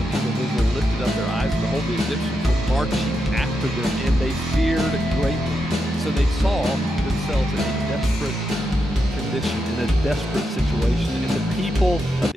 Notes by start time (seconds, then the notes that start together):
Already playing: A3 D4
0.10 A2 D3 A3 D4 G5, snare, crash
0.35 crash
0.57 A1 A2 E3 A3, kick, crash
0.81 E3 A3 G5, kick, crash
1.04 A1 A2 E3 A3 E5, snare, crash
1.28 E3 A3, crash
1.40 kick
1.52 A1, kick, crash
1.74 E3 A3 D5, crash
1.97 D2 A2 E3 A3, snare, crash
2.22 crash
2.43 A1 A2 E3 A3 E5, kick, crash
2.67 E3 A3 C5, kick, crash
2.91 C2 A2 E3 A3, snare, crash
3.14 E3 A3, crash
3.26 kick
3.37 C2, kick, crash
3.60 E3 A3, crash
3.83 F1 A2 E3 A3, snare, crash
4.06 E1 E2 B2 E3, kick, crash
4.29 E1 E2 B2 E3, crash
4.52 E3 E5, kick, crash
4.57 B2
4.75 E1 E2 B2 E3 E5, snare, crash
4.99 E3, crash
5.03 B2
5.12 kick
5.23 E1, kick, crash
5.45 B2 E3 D5, crash
5.67 E2 B2, crash
5.72 E3, snare
5.94 crash
6.13 D2 D3 A3 D4, kick, crash
6.37 A3 D4, kick, crash
6.42 C5
6.61 F2 D3 A3 D4 D5, snare, crash
6.84 A3 D4, crash
6.89 G5
6.98 kick
7.08 G1 G2 D3 G3, kick, crash
7.33 D3 G3, kick, crash
7.56 D2 G2 D3 G3 E5, snare, crash
7.79 E5, crash
8.02 A1 A2 E3 A3, kick, crash
8.26 A1 A2 E3, ride
8.48 G1 G2 D3 G3, snare, ride
8.72 kick, ride
8.94 C2 C3 G3 C4, kick, ride
9.19 A1 A2 E3, ride
9.42 E2 E3 B3 E4, snare, ride
9.66 ride
9.88 D#2 D#3 A#3 D#4, kick, ride
10.11 A1 A2 E3 A3, ride
10.34 snare, ride
10.59 D2 D3 A3 D4, kick, ride
10.82 A1 A2 E3, kick, ride
11.04 C2, ride
11.08 C3 G3 C4
11.28 A1 A2 E3, snare, ride
11.51 G1 G2 D3 G3, ride
11.75 F1 F2 C3 F3, kick, ride
11.98 F1 F2 C3, ride
12.21 D2 D3 A3 D4, snare, ride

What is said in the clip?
the people of Israel lifted up their eyes, and behold, the Egyptians were marching after them, and they feared greatly. So they saw themselves in a desperate condition, in a desperate situation. And the people of